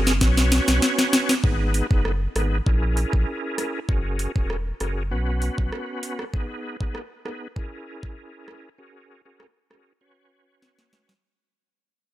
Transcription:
0.00 0.23 F#1 medium
0.00 0.13 C#4 medium
0.00 0.13 F#4 medium
0.00 0.13 G#4 medium
0.00 0.13 A#4 medium
0.07 snare medium
0.07 shaker medium
0.21 0.60 B1 loud
0.21 1.34 C#4 medium
0.21 1.35 F#4 medium
0.21 1.35 B4 medium
0.21 1.35 C#5 loud
0.21 kick loud
0.21 snare medium
0.21 shaker medium
0.37 snare medium
0.37 shaker medium
0.52 snare loud
0.52 closed hi-hat medium
0.52 shaker medium
0.68 0.80 B1 medium
0.68 snare medium
0.68 shaker medium
0.82 snare medium
0.82 shaker medium
0.99 snare medium
0.99 shaker soft
1.13 snare loud
1.13 closed hi-hat medium
1.13 shaker medium
1.29 snare loud
1.29 shaker medium
1.44 1.82 G#1 loud
1.44 1.87 B3 medium
1.44 1.87 D#4 medium
1.44 1.87 G#4 medium
1.44 1.87 B4 medium
1.44 kick loud
1.74 closed hi-hat medium
1.90 2.28 F#1 loud
1.90 2.12 B3 medium
1.90 2.12 D#4 medium
1.90 2.12 G#4 medium
1.90 2.12 B4 medium
1.90 kick medium
2.05 cross-stick medium
2.36 2.61 G#1 loud
2.36 2.58 B3 medium
2.36 2.58 D#4 medium
2.36 2.58 G#4 medium
2.36 2.58 B4 medium
2.36 cross-stick medium
2.36 closed hi-hat medium
2.66 3.05 A#1 loud
2.66 3.79 C#4 medium
2.66 3.80 E4 medium
2.66 3.80 G#4 medium
2.66 3.80 A#4 loud
2.66 kick medium
2.97 closed hi-hat medium
3.13 3.25 A#1 medium
3.13 kick medium
3.58 cross-stick medium
3.58 closed hi-hat medium
3.89 4.27 F#1 loud
3.89 4.32 C#4 medium
3.89 4.32 F#4 medium
3.89 4.32 G#4 medium
3.89 4.32 A#4 medium
3.89 kick loud
4.19 closed hi-hat medium
4.36 4.73 E1 medium
4.36 4.57 C#4 medium
4.36 4.57 F#4 medium
4.36 4.57 G#4 medium
4.36 4.57 A#4 medium
4.36 kick medium
4.50 cross-stick medium
4.80 5.13 F#1 medium
4.80 5.03 C#4 medium
4.80 5.03 F#4 medium
4.80 5.03 G#4 medium
4.80 5.03 A#4 medium
4.80 cross-stick medium
4.80 closed hi-hat medium
5.11 5.50 B1 loud
5.11 6.24 B3 medium
5.11 6.24 C#4 medium
5.11 6.25 F#4 medium
5.11 6.25 B4 loud
5.42 closed hi-hat medium
5.58 5.70 B1 medium
5.58 kick medium
5.72 cross-stick medium
6.03 closed hi-hat medium
6.19 cross-stick medium
6.33 6.76 B3 medium
6.33 6.77 D#4 medium
6.33 6.77 G#4 medium
6.33 6.77 B4 loud
6.33 kick loud
6.80 7.02 B3 medium
6.80 7.02 D#4 medium
6.80 7.02 G#4 medium
6.80 7.02 B4 medium
6.80 kick medium
6.95 cross-stick medium
7.25 7.48 B3 medium
7.25 7.48 D#4 medium
7.25 7.48 G#4 medium
7.25 7.48 B4 medium
7.25 cross-stick medium
7.56 8.69 C#4 medium
7.56 8.69 E4 medium
7.56 8.69 G#4 medium
7.56 8.69 A#4 loud
7.56 kick medium
8.03 kick medium
8.48 cross-stick medium
8.78 9.21 C#4 medium
8.78 9.21 F#4 medium
8.78 9.22 G#4 medium
8.78 9.22 A#4 loud
9.25 9.47 C#4 medium
9.25 9.47 F#4 medium
9.25 9.47 G#4 medium
9.25 9.47 A#4 medium
9.40 cross-stick medium
9.70 9.93 C#4 medium
9.70 9.93 F#4 medium
9.70 9.93 G#4 medium
9.70 9.93 A#4 medium
9.70 cross-stick medium
10.01 11.14 C#4 medium
10.01 11.14 F#4 medium
10.01 11.14 B4 medium
10.01 11.14 C#5 loud
10.62 snare medium
10.79 snare medium
10.93 snare medium
11.09 snare medium

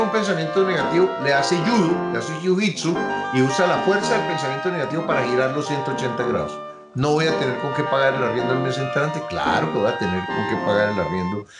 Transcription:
0.00 0.22 C5 medium
0.00 0.23 D5 medium
0.00 0.11 G5 medium
0.13 0.18 A5 medium
0.24 0.75 C5 medium
0.24 0.75 D5 medium
0.24 0.75 F5 medium
0.52 0.78 A#1 medium
0.58 0.65 A1 soft
0.64 0.71 A#1 medium
0.71 0.78 B1 medium
0.78 1.01 C2 loud
0.78 1.02 C2 medium
0.78 1.02 C3 medium
0.78 1.01 E3 medium
0.78 1.02 A#3 medium
0.78 1.02 C4 medium
0.78 1.02 G4 medium
0.78 1.83 A#4 medium
0.78 1.05 E5 medium
0.78 0.85 G5 loud
0.93 1.07 F5 medium
1.07 1.19 E5 medium
1.20 1.26 D5 medium
1.34 1.84 E4 medium
1.34 2.37 G4 medium
1.34 2.38 C5 medium
1.60 1.83 G1 medium
1.60 1.83 G2 medium
1.60 1.83 E3 soft
1.60 1.83 A#3 soft
1.60 1.83 C4 soft
1.60 1.84 G4 medium
1.86 2.09 F2 loud
1.86 2.10 F2 medium
1.86 2.11 D3 medium
1.86 2.11 F3 medium
1.86 2.11 A3 medium
1.86 2.11 C4 medium
1.86 2.11 F4 medium
2.68 2.94 F1 medium
2.75 2.81 E2 soft
2.81 2.88 F2 medium
2.88 2.94 F#2 medium
2.94 3.17 G1 medium
2.94 3.17 G1 loud
2.94 3.17 G2 medium
2.94 3.17 D3 medium
2.94 3.17 G3 medium
2.94 3.17 A#3 medium
2.94 3.17 G4 medium
2.94 3.48 G5 medium
2.94 3.07 C6 loud
3.09 3.22 A#5 loud
3.24 3.36 D6 loud
3.35 3.49 C6 loud
3.49 3.99 D5 medium
3.49 3.99 G5 medium
3.49 3.99 A#5 loud
3.75 3.98 D2 medium
3.75 3.98 D3 medium
3.75 3.98 G3 soft
3.75 3.98 A#3 soft
3.75 3.98 G4 medium
4.01 4.25 D#2 loud
4.01 4.25 D#2 medium
4.01 4.25 D#3 medium
4.01 4.25 G3 medium
4.01 4.25 A#3 medium
4.01 4.25 G4 medium
4.01 5.06 D#5 medium
4.01 4.55 G5 medium
4.01 4.52 A#5 loud
4.56 4.69 G5 medium
4.70 4.83 A5 medium
4.83 5.10 C2 medium
4.83 4.89 A#5 medium
4.90 4.96 B1 soft
4.97 5.03 C2 medium
4.97 5.05 C6 medium
5.04 5.10 C#2 medium
5.10 5.33 D2 medium
5.10 5.33 D3 medium
5.10 5.33 G3 medium
5.10 5.33 A#3 medium
5.10 5.33 G4 medium
5.10 5.65 D5 medium
5.10 5.24 G5 medium
5.10 5.24 A#5 loud
5.26 5.39 G5 medium
5.38 5.50 F5 medium
5.51 5.64 D#5 medium
5.65 6.15 G4 medium
5.65 6.16 A#4 medium
5.65 6.71 D5 medium
5.92 6.15 D2 medium
5.92 6.15 D3 medium
5.92 6.14 G3 soft
5.92 6.15 A#3 soft
5.92 6.15 G4 soft
6.19 6.42 D2 medium
6.19 6.42 D3 medium
6.19 6.42 F#3 medium
6.19 6.42 A3 medium
6.19 6.42 F#4 medium
7.01 7.28 F1 medium
7.08 7.15 E2 soft
7.14 7.21 F2 medium
7.21 7.28 F#2 medium
7.28 7.52 G1 medium
7.28 7.52 G2 medium
7.28 7.52 D3 medium
7.28 7.52 G3 medium
7.28 7.52 A#3 medium
7.28 7.52 G4 medium
7.28 8.35 A#4 medium
7.28 8.35 D5 medium
7.28 7.42 G5 medium
7.43 7.56 A5 medium
7.57 7.63 A#5 medium
7.71 7.77 A5 medium
7.86 7.97 G5 medium
7.99 8.12 F5 medium
8.11 8.34 D2 medium
8.11 8.34 D3 medium
8.11 8.34 G3 soft
8.11 8.34 A#3 soft
8.11 8.34 G4 medium
8.11 8.18 G5 medium
8.26 8.38 A5 medium
8.38 8.61 F2 medium
8.38 8.61 D3 medium
8.38 8.61 F3 medium
8.38 8.61 A#3 medium
8.38 8.61 F4 medium
8.38 9.43 D5 medium
8.38 9.43 F5 medium
8.38 8.51 A#5 medium
8.52 8.58 C6 medium
8.66 8.78 D6 medium
8.79 8.92 D#6 medium
8.90 9.05 D6 medium
9.06 9.19 A#5 medium
9.21 9.27 C6 medium
9.34 9.47 D6 medium
9.46 9.69 D#2 medium
9.46 9.69 D#2 loud
9.46 9.69 D#3 medium
9.46 9.69 G3 medium
9.46 9.69 A#3 medium
9.46 9.69 G4 medium
9.46 10.52 G5 medium
9.46 10.52 A#5 medium
9.50 9.62 D#6 loud
9.62 9.74 D6 medium
9.76 9.89 D#6 medium
9.89 9.94 F6 medium
10.02 10.14 D#6 loud
10.16 10.22 D6 medium
10.28 10.50 A#1 medium
10.28 10.50 A#2 medium
10.28 10.50 D#3 medium
10.28 10.50 G3 soft
10.28 10.51 A#3 soft
10.28 10.51 G4 medium
10.28 11.32 A5 medium
10.28 11.32 C6 loud
10.54 10.77 F2 medium
10.54 10.77 F2 loud
10.54 10.76 D3 medium
10.54 10.77 F3 medium
10.54 10.77 A3 medium
10.54 10.77 C4 medium
10.54 10.77 F4 medium

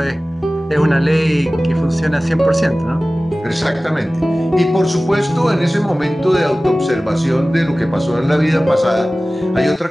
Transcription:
0.00 1.44 E2 soft
0.00 1.10 E4 medium
0.08 0.77 E3 soft
0.43 0.77 G4 soft
0.78 1.44 E3 soft
0.78 1.44 G3 soft
0.78 1.45 A4 soft
1.46 3.30 E2 soft
1.46 1.53 B4 medium
1.53 1.58 A4 medium
1.58 2.22 E3 soft
1.58 2.37 B4 medium
1.77 2.39 E4 soft
1.93 2.55 G#3 soft
2.23 2.86 E3 soft
2.39 3.00 E4 soft
2.39 2.70 C#5 medium
2.56 3.16 G#3 soft
2.71 3.01 B4 medium
2.87 3.34 E3 soft
3.01 3.33 E4 soft
3.01 3.31 A4 medium
3.17 3.33 G#3 soft
3.32 5.10 G#2 soft
3.32 3.90 G#4 medium
3.47 4.05 E3 soft
3.63 4.21 G#3 soft
3.77 4.37 B3 soft
4.07 4.66 E3 soft
4.22 4.82 G#3 soft
4.22 4.52 E4 medium
4.38 4.95 B3 soft
4.52 5.11 F#4 medium
4.68 5.14 E3 soft
4.83 5.14 G#3 soft
4.97 5.13 B3 soft
5.12 6.90 C#3 medium
5.12 5.99 G#4 medium
5.29 5.88 E3 soft
5.44 6.02 E4 soft
5.57 6.18 C#4 soft
5.89 6.49 E3 soft
6.03 6.64 E4 soft
6.03 6.33 A4 medium
6.19 6.78 C#4 soft
6.34 6.63 G#4 medium
6.50 6.95 E3 soft
6.64 6.94 E4 soft
6.64 6.93 F#4 medium
6.79 6.94 C#4 soft
6.95 8.65 E2 soft
6.95 7.50 E4 medium
7.10 7.66 E3 soft
7.24 7.80 C#3 soft
7.38 7.94 C#4 soft
7.67 8.23 E3 soft
7.81 8.37 C#3 soft
7.95 8.52 C#4 soft
8.24 8.68 E3 soft
8.39 8.67 C#3 soft
8.53 8.68 C#4 soft
8.67 9.76 A2 medium
8.67 9.54 C5 medium
8.83 9.40 F#3 soft
8.97 9.56 F#4 soft
9.12 9.71 E4 soft
9.41 9.76 F#3 soft
9.57 9.76 F#4 soft
9.57 9.76 E5 medium
9.72 9.76 E4 soft

